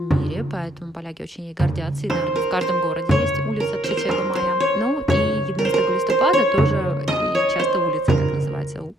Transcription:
Already playing: F4
0.11 frame drum, darbuka dum
1.60 frame drum, darbuka dum
2.10 C5, darbuka tek, frame drum
2.36 A#4
2.61 C5
3.09 C#5, frame drum, darbuka dum
3.60 A#4, darbuka ka
3.84 C5
3.89 A#4
3.97 C5
4.09 A#4, darbuka tek, frame drum
4.35 C5
4.60 C#5
5.08 C#5, frame drum, darbuka dum
5.59 A#4, darbuka ka
5.65 C5
5.74 A#4
6.10 C5
6.33 C#5
6.58 frame drum, darbuka dum
7.08 D#5, darbuka tek, frame drum
7.35 C#5
7.59 C5
8.08 A#4, frame drum, darbuka dum

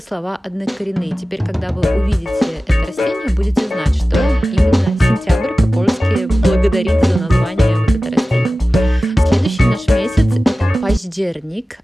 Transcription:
0.67 snare
0.96 high tom
1.11 high tom
1.40 mid tom
1.54 floor tom
1.69 floor tom
1.83 B1 D#4 A4 C#5, kick, closed hi-hat
2.12 muted clean electric guitar stroke, kick, closed hi-hat
2.26 A1 D#4 A4 C#5, closed hi-hat
2.41 muted clean electric guitar stroke, snare
2.55 A1, muted clean electric guitar stroke, closed hi-hat
2.70 A1 D#4 A4 C#5, kick, closed hi-hat
2.84 muted clean electric guitar stroke, closed hi-hat
2.98 D#4 A4 C#5, closed hi-hat
3.14 closed hi-hat
3.27 B1, muted clean electric guitar stroke, closed hi-hat
3.41 muted clean electric guitar stroke, closed hi-hat
3.56 muted clean electric guitar stroke, snare
3.71 D#4 A4 C#5
3.85 D2, muted clean electric guitar stroke, kick, closed hi-hat
4.00 A#1, muted clean electric guitar stroke, closed hi-hat
4.13 B1 F#3 D#4 A4 C#5, kick, crash
4.29 closed hi-hat
4.43 A3, muted clean electric guitar stroke, closed hi-hat
4.57 D#2 D#4 A4 C#5, muted clean electric guitar stroke, kick, closed hi-hat
4.71 F#2, muted clean electric guitar stroke, snare
4.86 F#3, muted clean electric guitar stroke
5.00 B2 F#3 D#4 A4 C#5, kick, closed hi-hat
5.15 muted clean electric guitar stroke, closed hi-hat
5.29 D4 G#4 C5, muted clean electric guitar stroke, kick, closed hi-hat
5.40 D#4 A4 C#5
5.58 A2 A3, muted clean electric guitar stroke, kick, closed hi-hat
5.73 B3, muted clean electric guitar stroke, closed hi-hat
5.87 F#2, muted clean electric guitar stroke, snare
6.00 F#2 D#4 A4 C#5
6.15 B3, muted clean electric guitar stroke, closed hi-hat
6.30 A#1 A3, muted clean electric guitar stroke, snare, closed hi-hat
6.43 B1 F#3 D#4 A4 C#5, kick, closed hi-hat
6.72 A3, muted clean electric guitar stroke, closed hi-hat
6.87 D#2 D#4 A4 C#5, muted clean electric guitar stroke, closed hi-hat
7.02 F#2, muted clean electric guitar stroke, snare
7.15 F#3, muted clean electric guitar stroke, closed hi-hat
7.30 B2 F#3 D#4 A4 C#5, kick, closed hi-hat
7.45 muted clean electric guitar stroke, closed hi-hat
7.58 A2 D#4 A4 C#5, muted clean electric guitar stroke, kick, closed hi-hat
7.75 closed hi-hat
7.87 A3, muted clean electric guitar stroke, kick, closed hi-hat
8.02 B3, muted clean electric guitar stroke, closed hi-hat
8.17 muted clean electric guitar stroke, snare
8.31 B2 D#4 A4 C#5, closed hi-hat
8.45 B3, muted clean electric guitar stroke, closed hi-hat
8.60 A#1, muted clean electric guitar stroke, closed hi-hat
8.74 B1 F#3 D#4 A4 C#5, kick, closed hi-hat
9.02 A3, muted clean electric guitar stroke, closed hi-hat
9.17 D#2 D#4 A4 C#5, muted clean electric guitar stroke, kick, closed hi-hat
9.31 F#2, muted clean electric guitar stroke, snare
9.45 F#3, muted clean electric guitar stroke, closed hi-hat
9.59 B2 F#3 D#4 A4 C#5, kick, closed hi-hat
9.74 muted clean electric guitar stroke, closed hi-hat
9.88 D#4 A4 C#5, muted clean electric guitar stroke, kick, closed hi-hat
10.04 closed hi-hat
10.17 A2 A3, muted clean electric guitar stroke, kick, closed hi-hat
10.31 B3, muted clean electric guitar stroke, closed hi-hat
10.46 F#2, muted clean electric guitar stroke, snare
10.60 F#2 D#4 A4 C#5, closed hi-hat
10.74 B3, muted clean electric guitar stroke, closed hi-hat
10.88 A#1 A3, muted clean electric guitar stroke, snare, closed hi-hat

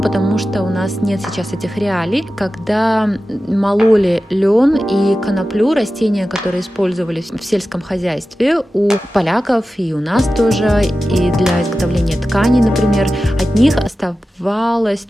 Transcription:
Already playing: G#2 A#3 C4
0.00 D#4 G4
1.25 clap
3.80 clap
4.73 A#3 D4
4.78 F4 G4
6.36 clap
8.91 clap
10.15 C2 A#3 D4, kick
10.19 D#4 G4, open hi-hat, shaker
10.37 open hi-hat, shaker
10.51 low conga, shaker
10.68 G1, kick, shaker
10.83 open hi-hat, shaker
11.01 open hi-hat, shaker
11.11 A#3 D4, kick
11.16 D#4 G4, shaker
11.34 low conga, shaker
11.46 F2, clap, open hi-hat, shaker
11.65 open hi-hat
11.79 C2, shaker
11.96 kick, open hi-hat, shaker
12.10 C2, open hi-hat, shaker
12.29 open hi-hat
12.40 A#3 D4 D#4 G4, shaker
12.62 shaker
12.69 A#3 D4
12.74 D#4 G4, open hi-hat, shaker
12.93 open hi-hat, shaker
13.08 shaker
13.24 G1, kick, shaker
13.39 open hi-hat, shaker
13.57 open hi-hat, shaker
13.66 A#3 D4, kick
13.70 D#4 G4, shaker

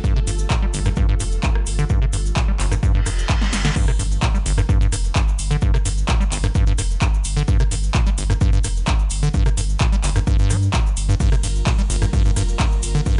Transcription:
Already playing: G3 F4 A4
0.04 G2, kick, cabasa
0.16 C3
0.27 G1 G2, open hi-hat, cabasa
0.38 cabasa
0.50 A#2, kick, clap, cabasa
0.62 G3
0.73 G1, open hi-hat, cabasa
0.85 G2, cross-stick, cabasa
0.96 G2, kick, cabasa
1.09 G2
1.20 F1 G2, open hi-hat, cabasa
1.32 cabasa
1.43 G2, kick, clap, cabasa
1.55 cross-stick
1.66 G1, open hi-hat, cabasa
1.79 D3, cabasa
1.89 G2, kick, cabasa
2.02 C3
2.13 G1 G2, open hi-hat, cabasa
2.26 cabasa
2.36 A#2, kick, clap, cabasa
2.48 G3
2.60 G1, clap, open hi-hat, cabasa
2.72 G2, cross-stick, cabasa
2.83 G2, kick, reverse cymbal, cabasa
2.95 G2
3.06 F1 G2, cross-stick, open hi-hat, cabasa
3.19 cabasa
3.29 G2, kick, clap, cabasa
3.41 snare
3.53 G1, snare, open hi-hat, cabasa
3.65 D3, snare, cabasa
3.76 G2, kick, crash, impact, cabasa
3.88 C3, cross-stick, cabasa
3.99 G1 G2, open hi-hat, cabasa
4.11 cabasa
4.22 A#2, kick, clap, cabasa
4.34 G3, cabasa
4.46 G1, open hi-hat, cabasa
4.58 G2, cross-stick, cabasa
4.69 G2, kick, cabasa
4.81 G2, cabasa
4.92 F1 G2, cross-stick, open hi-hat, cabasa
5.04 cabasa
5.15 G2, kick, clap, cabasa
5.28 cabasa
5.39 G1, open hi-hat, cabasa
5.51 D3, cabasa
5.61 G2, kick, cabasa
5.74 C3, cross-stick, cabasa
5.85 G1 G2, open hi-hat, cabasa
5.97 cabasa
6.08 A#2, kick, clap, cabasa
6.20 G3, cabasa
6.32 G1, clap, open hi-hat, cabasa
6.43 G2, cross-stick, cabasa
6.55 G2, kick, cabasa
6.67 G2, cabasa
6.78 F1 G2, cross-stick, open hi-hat, cabasa
6.91 cabasa
7.01 G2, kick, clap, cabasa
7.14 cabasa
7.24 G1, open hi-hat, cabasa
7.37 D3, cabasa
7.48 G2, kick, cabasa
7.60 C3, cross-stick, cabasa
7.71 G1 G2, open hi-hat, cabasa
7.83 cabasa
7.94 A#2, kick, clap, cabasa
8.06 G3, cabasa
8.18 G1, open hi-hat, cabasa
8.30 G2, cross-stick, cabasa
8.41 G2, kick, cabasa
8.53 G2, cabasa
8.64 F1 G2, cross-stick, open hi-hat, cabasa
8.76 cabasa
8.86 G2, kick, clap, cabasa
8.99 cabasa
9.10 G1, open hi-hat, cabasa
9.23 D3, cabasa
9.34 G2, kick, cabasa
9.46 C3, cross-stick, cabasa
9.57 G1 G2, open hi-hat, cabasa
9.69 cabasa
9.79 A#2, kick, clap, cabasa
9.92 G3, cabasa
10.04 G1, clap, open hi-hat, cabasa
10.16 G2, cross-stick, cabasa
10.27 G2, kick, cabasa
10.39 G2, cabasa
10.50 G2 G3, cross-stick, open hi-hat, cabasa
10.62 cabasa
10.73 A#2, kick, clap, cabasa
10.86 cabasa
10.97 G1, open hi-hat, cabasa
11.09 G2, cabasa
11.20 G2 G3 F4 A#4, kick, ride, cabasa
11.32 C3, cross-stick, cabasa
11.43 G1 G2, open hi-hat, ride, cabasa
11.55 cabasa
11.66 A#2, kick, clap, ride, cabasa
11.78 G3, cabasa
11.90 G1, open hi-hat, ride, cabasa
12.02 G2, cross-stick, cabasa
12.13 G2, kick, ride, cabasa
12.25 G2, cabasa
12.36 F1 G2, cross-stick, open hi-hat, ride, cabasa
12.48 cabasa
12.60 G2, kick, clap, ride, cabasa
12.72 cabasa
12.83 G1, open hi-hat, ride, cabasa
12.95 D3, cabasa
13.06 G2, kick, ride, cabasa

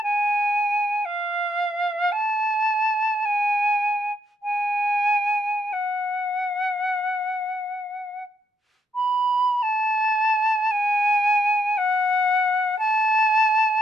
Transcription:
0.03 G#5
1.05 F5
2.12 A5
3.25 G#5
4.43 G#5
5.73 F#5
8.95 B5
9.62 A5
10.71 G#5
11.77 F#5
12.79 A5

